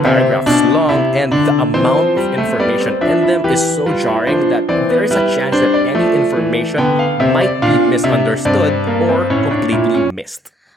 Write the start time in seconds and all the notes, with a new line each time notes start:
0.05 C3 C4 E5
0.46 B2 D4
0.89 C3 E4
1.31 D3 D4
1.74 E3 C4 C5
1.96 F3
2.17 G3
2.38 A3
2.59 G3 B3 D5
2.80 C4
3.01 F3 D4 E5
3.23 E4
3.44 E3 G4 B4
3.86 G3 F4
4.07 E4
4.27 F3 D4 C5
4.69 E3 C4 D5
4.90 B3
5.11 G3 E4 B4
5.52 D4 C5
5.74 D5
5.94 F3 A3
6.36 E3
6.78 D3 B3 G5
6.99 F5
7.20 C3 C4 E5
7.41 D5
7.62 A#2 D4 F5
8.04 C3 E5
8.45 G2 C4 D5
8.87 A#3
9.09 C4
9.30 A2 C#4 C#5
9.51 D4
9.72 A#2 E4
9.94 C#4